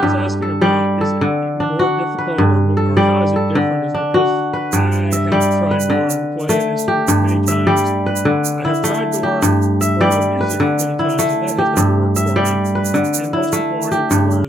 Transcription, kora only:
Already playing: D4 E4 G4 A4 B4
0.03 G2
0.42 A4
0.61 G3 D5
1.01 A4
1.21 D3
1.60 D4
1.79 F#4
2.18 B4
2.38 G2
2.77 A4
2.97 G3 D5
3.36 A4
3.55 D3
3.94 D4
4.14 F#4
4.53 B4
4.73 G2
5.13 E5
5.32 G3 D5
5.71 B4
5.90 D3
6.49 A3
6.88 G4
7.08 G2
7.48 E5
7.67 G3 D5
8.06 B4
8.25 D3
8.65 E4
8.84 A3
9.23 G4
9.42 G2
9.81 E5
10.01 G3 D5
10.41 B4
10.60 D3
10.99 E4
11.19 A3
11.58 G4
11.77 G2
12.16 E5
12.36 G3 D5
12.75 B4
12.94 D3
13.33 E4
13.53 A3
13.92 G4
14.11 G2

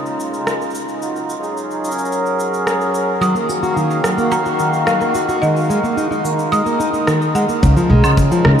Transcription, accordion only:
Already playing: C#3 G#3 D#4 F4
1.01 F#3
1.42 G#4
1.50 C#4
1.88 A#4
3.21 D#3
3.42 A#3
3.70 F5
4.20 F#4
5.42 G#3
5.60 A#4
5.76 D#4
7.63 C#3

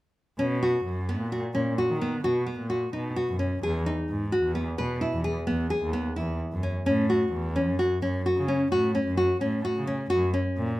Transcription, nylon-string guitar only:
0.39 C#4
0.63 F#4
1.09 B3
1.32 F#4
1.55 C#4
1.78 F#4
2.01 B3
2.24 F#4
2.46 B3
2.70 F#4
2.93 D#4
3.16 F#4
3.39 C#4
3.63 G#4
3.86 D#4
4.32 F#4
4.55 B3
4.78 B4
5.01 E4
5.24 G#4
5.47 B3
5.70 G#4
5.93 B3
6.16 E4
6.63 C#4
6.86 C#4
7.10 F#4
7.56 C#4
7.79 F#4
8.02 C#4
8.26 F#4
8.48 C#4
8.72 F#4
8.95 C#4
9.17 F#4
9.41 C#4
9.65 F#4
9.87 C#4
10.10 F#4
10.34 C#4

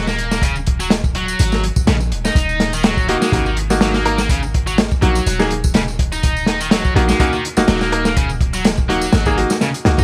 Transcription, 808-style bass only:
Already playing: D#1
1.40 G#1
1.76 A#1
1.88 A#1
2.12 D#1
2.35 D#1
3.32 G#1
5.02 A#1
5.26 D#1
6.96 A#1
7.57 D#1
7.68 D#1
9.13 G#1
9.86 C#2
9.98 D#2

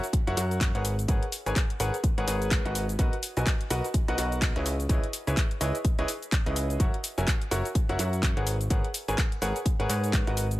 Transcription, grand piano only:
0.27 F#4 A#4 C#5 E5 F#5
0.37 F#4 A#4 C#5 E5 F#5
0.75 G#4 A#4 B4 C#5 F#5
1.08 G#4 A#4 B4 C#5 F#5
1.46 G#4 A#4 B4 C#5 G#5
1.80 G#4 A#4 B4 C#5 F#5
2.18 G#4 A#4 B4 C#5 F#5
2.28 G#4 A#4 B4 C#5 F#5
2.65 F#4 A#4 B4 D#5 F#5
2.99 F#4 A#4 B4 D#5 F#5
3.37 F#4 A#4 B4 D#5 G#5
3.70 F#4 A#4 B4 D#5 F#5
4.08 F#4 A#4 B4 D#5 F#5
4.18 F#4 A#4 B4 D#5 F#5
4.56 E4 G#4 B4 C#5 D#5
4.90 E4 G#4 B4 C#5 D#5
5.27 E4 G#4 B4 C#5 E5
5.61 E4 G#4 B4 C#5 D#5
5.99 E4 G#4 B4 C#5 D#5
6.46 E4 G#4 B4 C#5 D#5
6.80 F#4 A#4 C#5 E5 F#5
7.18 F#4 A#4 C#5 E5 G#5
7.51 F#4 A#4 C#5 E5 F#5
7.89 F#4 A#4 C#5 E5 F#5
7.99 F#4 A#4 C#5 E5 F#5
8.37 G#4 A#4 B4 C#5 F#5
8.70 G#4 A#4 B4 C#5 F#5
9.08 G#4 A#4 B4 C#5 G#5
9.42 G#4 A#4 B4 C#5 F#5
9.80 G#4 A#4 B4 C#5 F#5
9.89 G#4 A#4 B4 C#5 F#5
10.27 F#4 A#4 B4 D#5 F#5

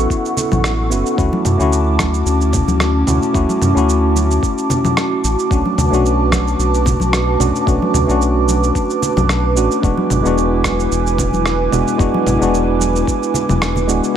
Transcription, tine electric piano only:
Already playing: B3 C#4 E4 F#4
0.90 B3 C#4 E4 F#4
1.17 A3 C#4 E4 F#4
1.58 A3 C#4 E4
1.62 F#4
3.06 A3 C#4 E4 F#4
3.33 A3 C#4 E4 F#4
3.74 A3 C#4 E4
3.78 F#4
5.50 A3 C#4 D4 F#4
5.90 A3 C#4 D4
5.94 F#4
7.39 A3 C#4 D4 F#4
7.66 A3 C#4 D4 F#4
8.07 A3 C#4 D4
8.11 F#4
9.55 A3 C#4 D4 F#4
9.82 G#3 B3 D4 F#4
10.23 G#3 B3 D4
10.27 F#4
11.72 G#3 B3 D4 F#4
11.98 G#3 B3 D4 F#4
12.39 G#3 B3 D4
12.43 F#4
13.87 G#3 B3 D4 F#4

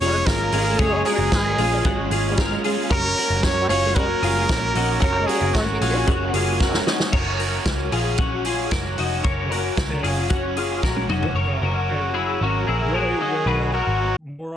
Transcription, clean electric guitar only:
0.01 F4 G#4
0.27 F4 A#4
0.53 F4 G#4
0.79 G#4 C#5
1.05 F#4 A#4
1.59 F4 G#4
1.85 C#4 F#4
2.12 F4 G#4
2.38 F4 A#4
2.65 F4 G#4
2.91 A#4 C#5
3.18 F#4 A#4
3.70 F4 G#4
3.96 C#4 F#4
4.22 F4 G#4
4.49 F#4 A#4
4.76 D#4 F#4
5.02 A#4 C#5
5.28 F#4 A#4
5.82 F4 G#4
6.08 C#4 F#4
6.34 F4 G#4
6.61 F#4 A#4
6.87 D#4 F#4
7.12 A#4 C#5
7.39 F#4 A#4
7.92 F4 G#4
8.18 C#4 F#4
8.46 F4 G#4
8.72 F#4 A#4
8.98 D#4 F#4
9.24 A#4 C#5
9.51 F#4 A#4
10.03 F4 G#4
10.30 C#4 F#4
10.57 F4 G#4
10.83 F#4 A#4
11.09 D#4 F#4
11.36 A#4 C#5
11.62 F#4 A#4
12.14 E4 G#4
12.42 C#4 F#4
12.67 E4 G#4
12.94 F#4 A#4
13.21 D#4 F#4
13.47 G#4 B4
13.74 F#4 A#4

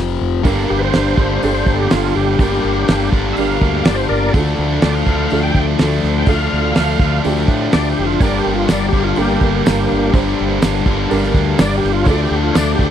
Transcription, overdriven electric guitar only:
Already playing: F2 C3 F3
0.43 G2 D3 G3
1.16 G2 D3 G3
2.39 G2 D3
2.43 G3
3.12 G2 D3 G3
4.33 D3 A3 D4
5.06 A3 D4
5.11 D3
6.28 D3 A3 D4
7.00 D3 A3 D4
8.21 G2 D3 G3
8.93 G2 D3 G3
10.13 G2 D3 G3
10.86 G2 D3 G3
12.05 D3 A3 D4
12.78 D3 A3 D4

